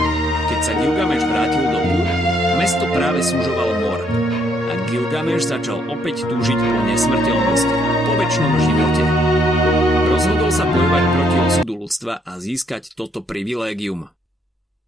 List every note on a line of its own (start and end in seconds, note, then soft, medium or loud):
0.00 0.64 D#2 medium
0.00 1.81 D#2 soft
0.04 1.10 D#4 soft
0.04 1.10 A#4 soft
0.04 0.77 A#5 medium
0.76 1.72 D#2 soft
0.76 1.80 D#4 soft
0.76 1.80 A#4 soft
0.76 1.85 F#5 medium
1.12 1.83 D#4 soft
1.12 1.83 A#4 soft
1.84 4.04 F2 soft
1.84 2.81 F2 medium
1.84 2.95 F5 medium
2.21 3.30 C4 soft
2.21 3.30 A4 soft
2.95 3.96 F2 soft
2.95 4.05 C4 soft
2.95 4.05 F4 soft
2.95 4.09 D#5 medium
3.33 4.07 C4 soft
3.33 4.07 A4 soft
4.08 6.36 A#2 soft
4.08 5.12 A#2 soft
4.08 4.46 A#3 soft
4.08 4.46 A#4 soft
4.08 5.98 C#5 soft
4.47 5.61 A#3 soft
4.47 5.61 A#4 soft
5.25 6.27 A#2 soft
5.25 6.37 C#4 soft
5.25 6.37 F4 soft
5.63 6.39 A#3 soft
5.63 6.39 A#4 soft
6.22 8.52 A#2 soft
6.26 8.42 A#3 soft
6.31 8.56 C#4 soft
6.35 8.52 A#4 soft
6.40 8.54 A#1 soft
6.40 8.54 A#2 soft
6.40 6.75 F4 medium
6.40 8.54 C#5 soft
6.40 10.69 A#5 soft
6.40 8.54 A#5 soft
6.77 7.32 D#4 medium
7.32 7.50 C4 soft
7.50 7.86 C#4 medium
7.50 8.54 C#4 soft
7.50 8.55 A#4 soft
7.85 8.22 D#4 soft
8.21 8.58 F4 soft
8.39 10.67 D#3 soft
8.44 10.69 A#3 soft
8.48 10.71 D#4 soft
8.53 10.74 A#4 soft
8.57 10.69 D#2 soft
8.57 10.70 F#4 medium
8.57 10.73 D#5 soft
8.57 10.70 F#5 soft
9.65 10.69 D#4 soft
9.65 10.69 A#4 soft
10.55 11.63 F3 soft
10.59 11.63 A3 soft
10.64 11.63 C4 soft
10.68 11.63 F4 soft
10.73 11.63 F1 soft
10.73 11.63 F2 medium
10.73 11.63 F2 soft
10.73 11.10 F4 medium
10.73 11.63 C5 soft
10.73 11.63 F5 soft
10.73 11.63 A5 soft
11.09 11.63 D#4 medium